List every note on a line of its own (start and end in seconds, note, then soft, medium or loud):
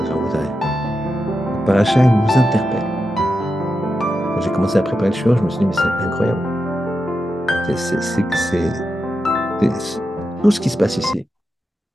0.00 0.57 F2 medium
0.00 0.42 C3 soft
0.00 0.21 G3 soft
0.00 0.64 A3 medium
0.00 0.63 C4 soft
0.00 0.64 E4 medium
0.00 0.64 G4 soft
0.00 0.61 A5 medium
0.00 0.60 B5 loud
0.21 0.54 G3 soft
0.42 0.62 C3 soft
0.61 3.13 D2 medium
0.61 1.89 A5 medium
0.84 1.18 A2 soft
1.05 1.39 F3 soft
1.28 1.61 G3 medium
1.46 1.80 C4 soft
1.69 2.03 E4 medium
1.87 2.23 F4 medium
1.87 2.31 G5 medium
2.11 2.44 E4 soft
2.29 2.65 G3 medium
2.29 3.15 A5 medium
2.53 2.87 A2 medium
2.75 3.09 F3 soft
2.97 3.18 A2 soft
3.17 5.76 G2 medium
3.17 4.02 B5 medium
3.40 3.73 D3 soft
3.60 3.94 F3 medium
3.83 4.16 A3 medium
4.01 4.37 D4 medium
4.01 4.90 D6 medium
4.24 4.59 E4 medium
4.46 4.82 F4 medium
4.68 5.04 E4 soft
4.92 5.27 A3 medium
5.13 5.48 D3 soft
5.35 5.70 F3 soft
5.56 5.78 D3 soft
5.77 7.47 F2 medium
5.77 7.50 F6 loud
6.02 6.36 C3 soft
6.23 6.57 F3 soft
6.45 6.78 C4 soft
6.65 6.99 D4 soft
6.87 7.20 A4 medium
7.07 7.42 F4 medium
7.29 7.50 A4 soft
7.48 8.33 F2 medium
7.48 8.36 G6 medium
7.73 8.07 F3 soft
7.95 8.29 A#3 soft
8.15 8.37 C4 soft
8.32 10.11 F2 medium
8.32 9.24 A6 medium
8.60 8.95 C3 soft
8.79 9.16 G3 soft
9.03 9.39 C4 soft
9.25 9.62 E4 soft
9.25 10.12 G5 soft
9.25 11.06 E6 medium
9.30 10.14 C6 soft
9.35 10.16 A6 soft
9.51 9.85 A4 soft
9.72 10.07 G4 soft
9.95 10.17 A4 soft
10.17 11.04 F2 soft
10.39 10.75 F3 soft
10.60 10.97 G3 soft
10.83 11.06 B3 soft
11.04 11.13 F2 soft
11.04 11.13 C6 medium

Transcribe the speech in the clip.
Rabotai. Cette paracha, elle nous interpelle. Quand j'ai commencé à préparer le show, je me suis dit, mais c'est incroyable. C'est, tout ce qui se passe ici.